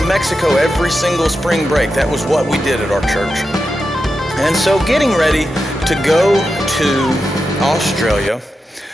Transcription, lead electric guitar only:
0.03 0.14 D5 medium
0.15 0.26 C5 medium
0.27 0.38 A4 medium
0.41 0.53 C5 medium
0.53 0.76 A4 loud
0.78 1.26 D5 loud
3.04 3.16 G5 loud
3.16 3.30 F5 medium
3.30 3.42 G5 medium
3.45 3.55 F5 medium
3.55 3.67 D5 medium
3.68 3.81 F5 medium
3.81 3.94 D5 medium
3.94 4.05 C5 medium
4.05 4.17 D5 medium
4.19 4.31 C5 medium
4.31 4.43 A4 medium
4.43 4.57 C5 medium
4.57 4.81 A4 medium
4.82 5.30 D5 loud
5.84 5.98 G5 loud
5.98 6.10 F5 medium
6.10 6.21 G5 medium
6.21 6.35 F5 medium
6.35 6.47 G5 medium
6.47 6.59 F5 medium
6.60 7.08 D5 loud

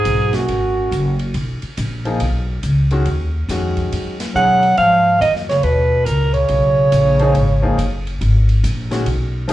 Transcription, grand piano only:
2.05 2.19 F3 medium
2.05 2.19 A#3 medium
2.05 2.20 D#4 medium
2.05 2.20 G#4 medium
2.91 3.05 D#3 medium
2.91 3.05 G#3 medium
2.91 3.06 C#4 medium
2.91 3.06 F#4 medium
3.49 4.14 D#3 medium
3.49 4.15 G#3 medium
3.49 4.15 C#4 medium
3.49 4.15 F#4 medium
4.35 4.60 D#3 medium
4.35 4.60 G#3 medium
4.35 4.61 C#4 medium
4.35 4.61 G#4 medium
7.20 7.33 F3 medium
7.20 7.34 A#3 medium
7.20 7.34 D#4 medium
7.20 7.35 G#4 medium
7.62 7.76 F3 medium
7.62 7.76 A#3 medium
7.62 7.77 D#4 medium
7.62 7.77 G#4 medium
8.91 9.05 D#3 medium
8.91 9.05 G#3 medium
8.91 9.05 C#4 medium
8.91 9.05 F#4 medium
9.48 9.52 F3 medium
9.48 9.52 A#3 medium
9.48 9.52 D#4 medium

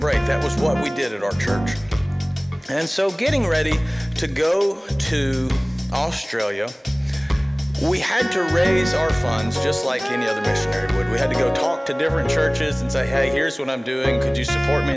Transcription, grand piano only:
8.65 8.90 C#4 medium
8.65 8.90 F#4 medium
8.65 8.90 A#4 medium
8.65 8.91 C#5 medium
9.55 9.80 C#4 medium
9.55 9.80 F#4 medium
9.55 9.80 A#4 medium
9.55 9.81 C#5 loud
10.44 10.70 C#4 loud
10.44 10.70 F#4 loud
10.44 10.70 A#4 medium
10.44 10.70 C#5 loud
10.73 10.80 A#4 soft
10.73 10.80 C#5 soft
11.34 11.59 C#4 loud
11.34 11.60 F#4 medium
11.34 11.60 A#4 medium
11.34 11.60 C#5 loud
12.24 12.49 C#4 medium
12.24 12.50 F4 medium
12.24 12.50 G#4 medium
12.24 12.50 C#5 loud
12.98 13.04 G#4 soft
12.98 13.04 C#5 soft
13.14 13.39 C#4 medium
13.14 13.39 F4 medium
13.14 13.39 G#4 medium
13.14 13.40 C#5 loud
14.03 14.29 C#4 loud
14.03 14.29 F4 medium
14.03 14.29 G#4 loud
14.03 14.29 C#5 loud

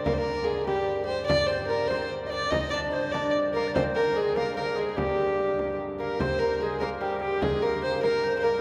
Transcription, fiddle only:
0.05 0.15 A#4 medium
0.13 0.19 C5 medium
0.18 0.45 A#4 medium
0.44 0.65 G#4 medium
0.66 1.05 G4 medium
1.05 1.25 C5 medium
1.26 1.48 D5 medium
1.47 1.66 C5 medium
1.67 1.89 A#4 medium
1.87 2.09 C5 medium
2.26 2.52 D5 medium
2.26 2.31 D#5 medium
2.51 2.70 D#5 loud
2.70 2.80 D5 medium
2.91 3.13 C5 medium
3.11 3.33 D5 medium
3.53 3.73 A#4 medium
3.74 3.84 C5 medium
3.95 4.17 A#4 medium
4.16 4.36 G#4 medium
4.37 4.55 A#4 medium
4.56 4.80 A#4 medium
4.78 4.90 G#4 medium
4.91 4.99 G#4 medium
4.97 5.79 G4 medium
6.00 6.21 A#4 medium
6.20 6.40 C5 medium
6.39 6.61 A#4 medium
6.60 6.79 G#4 medium
6.80 6.89 A#4 medium
7.01 7.20 G4 medium
7.21 7.43 G4 medium
7.42 7.63 G#4 medium
7.62 7.83 A#4 medium
7.84 8.02 C5 medium
8.03 8.36 A#4 medium
8.38 8.44 C5 medium
8.43 8.60 A#4 medium

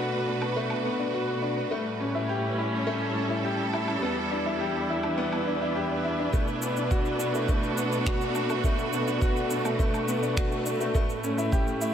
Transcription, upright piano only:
0.00 0.56 A3 medium
0.00 0.42 B3 medium
0.00 0.27 D4 medium
0.00 1.13 F#4 medium
0.27 0.41 D4 medium
0.42 0.56 B3 medium
0.56 0.70 A3 medium
0.85 0.99 B3 medium
0.99 1.13 D4 medium
1.13 1.22 F#4 medium
1.42 1.56 D4 medium
1.57 1.71 B3 medium
1.71 1.85 A3 medium
2.00 2.14 C#4 medium
2.15 2.29 E4 medium
2.29 2.38 G4 medium
2.58 2.72 E4 medium
2.72 2.86 C#4 medium
2.87 3.01 A3 loud
3.16 3.30 C#4 medium
3.30 3.44 E4 medium
3.45 3.53 G4 medium
3.74 3.87 E4 medium
3.88 4.02 C#4 medium
4.02 4.16 B3 medium
4.31 4.45 D4 medium
4.46 4.60 E4 medium
4.60 4.69 G4 medium
4.89 5.03 E4 medium
5.04 5.17 D4 medium
5.18 5.32 B3 loud
5.47 5.61 D4 medium
5.61 5.75 E4 medium
5.76 5.84 G4 medium
6.05 6.18 E4 medium
6.19 6.33 D4 medium
6.33 6.47 A3 medium
6.62 6.76 B3 medium
6.77 6.90 D4 medium
6.91 6.99 F#4 medium
7.20 7.34 D4 medium
7.34 7.47 A3 medium
7.49 7.63 A3 medium
7.78 7.92 B3 medium
7.93 8.06 D4 medium
8.07 8.15 F#4 medium
8.36 8.49 D4 medium
8.50 8.63 A3 medium
8.65 8.78 A3 medium
8.93 9.07 B3 medium
9.07 9.21 D4 medium
9.22 9.30 F#4 medium
9.51 9.64 D4 medium
9.65 9.78 A3 medium
9.79 9.93 A3 loud
10.08 10.22 B3 medium
10.23 10.36 D4 medium
10.37 10.45 F#4 medium
10.66 10.80 D4 medium
10.80 10.93 A3 medium
10.95 11.09 A3 loud
11.24 11.37 C#4 medium
11.38 11.52 E4 medium
11.53 11.61 G4 loud
11.81 11.93 E4 medium

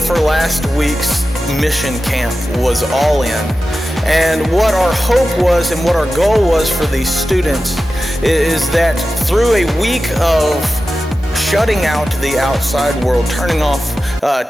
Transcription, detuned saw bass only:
0.00 0.14 F1 loud
0.16 0.61 F1 loud
0.64 0.97 A#1 medium
1.00 1.33 A#1 loud
1.35 1.69 A#1 medium
1.71 2.04 A#1 loud
2.07 2.52 A#1 medium
2.54 2.88 D#2 loud
2.90 3.23 D#2 loud
3.26 3.59 D#2 medium
3.61 3.95 D#2 loud
3.97 4.42 D#2 loud
4.45 4.78 A#1 loud
4.80 5.14 A#1 loud
5.16 5.50 A#1 medium
5.52 5.85 A#1 loud
5.88 6.33 A#1 loud
6.35 6.69 F1 loud
6.71 7.04 F1 loud
7.07 7.40 F1 medium
7.43 7.76 F1 loud
7.78 8.23 F1 loud
8.26 8.59 A#1 medium
8.61 8.95 A#1 medium
8.97 9.31 A#1 medium
9.33 9.66 A#1 loud
9.69 10.14 A#1 loud
10.16 10.50 D#2 medium
10.52 10.85 D#2 medium
10.87 11.21 D#2 loud
11.23 11.45 D#2 loud
11.47 11.69 D#2 loud
11.71 12.04 D#2 medium
12.07 12.40 A#1 loud
12.42 12.76 A#1 medium
12.78 13.12 A#1 loud
13.14 13.47 A#1 loud
13.50 13.95 A#1 loud
13.97 14.19 F1 medium

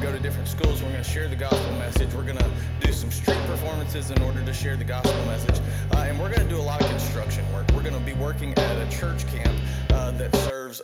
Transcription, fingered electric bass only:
0.00 0.14 F1 loud
0.20 0.58 F1 medium
0.63 1.02 E1 loud
1.07 1.46 E1 loud
1.51 1.90 E1 medium
1.96 2.35 E1 loud
2.40 2.79 E1 loud
2.84 3.23 E1 medium
3.28 3.67 E1 loud
3.72 4.11 E1 medium
4.16 4.55 G1 loud
4.61 4.99 G1 loud
5.04 5.43 G1 loud
5.49 5.88 G1 loud
5.93 6.32 G1 loud
6.37 6.76 G1 medium
6.81 7.20 G1 loud
7.26 7.64 G1 loud
7.69 8.08 C2 loud
8.14 8.53 C2 loud
8.58 8.97 C2 loud
9.02 9.41 C2 loud
9.45 9.84 C2 loud
9.90 10.29 C2 loud
10.34 10.50 C2 loud

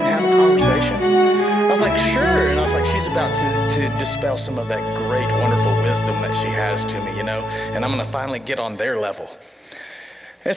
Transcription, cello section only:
0.00 0.19 G#3 medium
0.20 0.60 F#3 soft
0.60 1.00 B3 medium
1.00 1.79 G#3 medium
1.81 2.21 A3 medium
2.22 2.64 F#3 soft
2.64 3.09 E3 soft
3.09 4.21 C#3 soft
4.47 7.81 A2 soft

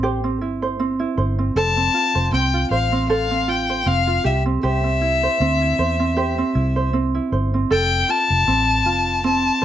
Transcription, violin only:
1.57 2.29 A5 loud
2.33 2.69 G5 medium
2.71 3.07 F5 medium
3.10 3.50 F5 medium
3.48 3.88 G5 medium
3.87 4.25 F5 medium
4.26 4.43 E5 medium
4.64 6.90 E5 medium
7.72 8.12 G5 loud
8.10 9.25 A5 loud
9.26 9.64 A5 medium

